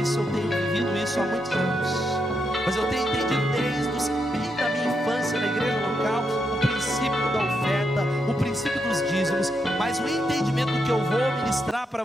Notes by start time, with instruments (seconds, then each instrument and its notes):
Already playing: analog synth bass C#2, grand piano C#3 B3 C#4 F4 G#4 B4, french horn section F3 F4, lead electric guitar G#4, string section G#4 C#5 F5 B5
0.27 analog synth bass G#1
0.52 lead electric guitar C#5
0.78 grand piano B3 C#4 F4 G#4
1.16 grand piano B3 C#4 F4 G#4
1.52 analog synth bass F#1, french horn section F#3 F#4, grand piano A3 C#4 F#4 A4, string section A4 F#5 C#6, lead electric guitar B4
1.80 grand piano A3 C#4 F#4 B4
1.92 grand piano A3 C#4 F#4 B4
2.30 analog synth bass C#2
2.55 lead electric guitar A4
2.82 grand piano A3 C#4 F#4 A4
3.07 french horn section E3 E4, lead electric guitar A4
3.20 grand piano A3 C#4 F#4 A4
3.31 analog synth bass C#2, lead electric guitar G#4
3.57 analog synth bass D2, french horn section D3 D4, grand piano D3 B3 D4 F#4 A4, lead electric guitar A4, string section D5 B5
3.83 grand piano B3 D4 F#4 G#4
3.96 grand piano B3 D4 F#4 A4
4.33 analog synth bass A1
4.58 french horn section B2 B3, lead electric guitar D5
4.85 grand piano B3 D4 F#4 A4
5.22 grand piano B3 D4 F#4 A4
5.36 lead electric guitar B4
5.59 analog synth bass F#1, french horn section C#3 C#4, grand piano A3 C#4 F#4 A4, lead electric guitar A4, string section C#5 C#6
5.86 grand piano A3 C#4 F#4 B4
5.98 grand piano A3 C#4 F#4 A4
6.35 analog synth bass C#2
6.62 lead electric guitar B4
6.70 lead electric guitar A4
6.76 lead electric guitar B4
6.86 grand piano A3 C#4 F#4 B4
7.12 french horn section C#3 C#4, lead electric guitar A4
7.24 grand piano A3 C#4 F#4 A4
7.36 analog synth bass B1, lead electric guitar F#4
7.61 analog synth bass C#2, french horn section B2 B3, grand piano C#3 C#4 F4 B4, string section G#4 C#5 F5 B5, lead electric guitar G#4
8.00 grand piano C#4 F4 B4
8.06 grand piano C#5
8.37 analog synth bass G#1
8.66 lead electric guitar C#5
8.89 french horn section C#3 C#4, grand piano C#4 F4 B4
9.27 grand piano C#4 F4 B4
9.64 analog synth bass F#1, french horn section E3 E4, grand piano C#4 F#4 A4, string section A4 F#5 C#6, lead electric guitar B4
10.02 grand piano C#4 F#4 A4
10.40 analog synth bass C#2
10.68 lead electric guitar A4
10.91 grand piano C#4 F#4 A4
11.11 lead electric guitar B4
11.18 lead electric guitar A4
11.29 grand piano C#4 F#4 B4
11.43 analog synth bass C#2
11.68 grand piano D4